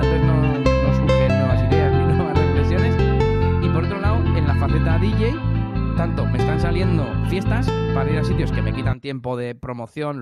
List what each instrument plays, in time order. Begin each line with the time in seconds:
Already playing: clean electric guitar G3 C4 E4 A4
0.01 picked electric bass C2, clean electric guitar C3, nylon-string guitar A4
0.22 picked electric bass C2, clean electric guitar E4
0.43 clean electric guitar G4
0.54 clean electric guitar A4
0.65 picked electric bass C2, clean electric guitar E4, nylon-string guitar C5
0.86 picked electric bass C2, clean electric guitar G3
1.07 picked electric bass C2, clean electric guitar A4, nylon-string guitar C5
1.28 picked electric bass G2, clean electric guitar E4, nylon-string guitar E5
1.49 picked electric bass G1, clean electric guitar C4
1.71 picked electric bass F1, clean electric guitar F3, nylon-string guitar G4
1.92 picked electric bass F1, clean electric guitar C4
2.14 clean electric guitar E4
2.35 picked electric bass F1, clean electric guitar C4, nylon-string guitar A4
2.56 picked electric bass F1, clean electric guitar A3
2.77 picked electric bass F1, clean electric guitar E4, nylon-string guitar A4
2.99 picked electric bass C2, clean electric guitar C4, nylon-string guitar G4
3.20 picked electric bass G1, clean electric guitar A3, nylon-string guitar A4
3.41 picked electric bass F1, clean electric guitar F3
3.62 picked electric bass F1, clean electric guitar C4
3.83 clean electric guitar E4
4.05 picked electric bass F1, clean electric guitar C4
4.26 picked electric bass F1, clean electric guitar A3
4.47 picked electric bass F1, clean electric guitar E4
4.69 picked electric bass C2, clean electric guitar C4
4.90 picked electric bass G1, clean electric guitar A3
5.12 picked electric bass A1, clean electric guitar A2 E4
5.34 clean electric guitar C4
5.44 picked electric bass A1
5.55 clean electric guitar G3
5.75 picked electric bass A1, clean electric guitar C4
5.97 picked electric bass A1, clean electric guitar E3
6.18 picked electric bass A1, clean electric guitar E4
6.39 picked electric bass B1, clean electric guitar C4, nylon-string guitar G4
6.60 picked electric bass G1, clean electric guitar G3
6.82 picked electric bass A1, clean electric guitar A2 E4
7.03 clean electric guitar C4
7.14 picked electric bass A1
7.24 clean electric guitar G3
7.45 picked electric bass A1, clean electric guitar C4
7.67 picked electric bass A1, clean electric guitar E3, nylon-string guitar A4
7.89 picked electric bass A1, clean electric guitar E4
8.10 picked electric bass B1, clean electric guitar C4
8.31 picked electric bass G1, clean electric guitar G3
8.52 picked electric bass A1, clean electric guitar A2 E4
8.74 clean electric guitar C4
8.85 picked electric bass A1